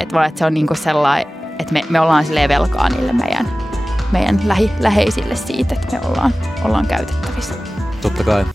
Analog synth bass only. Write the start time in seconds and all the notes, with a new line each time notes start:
2.37 A1
2.79 A1
3.73 G1
3.87 A1
4.27 E2
4.95 E2
5.62 E2
5.76 E2
6.03 E2
6.57 E2
6.69 D2
7.11 D2
8.05 C2
8.19 D2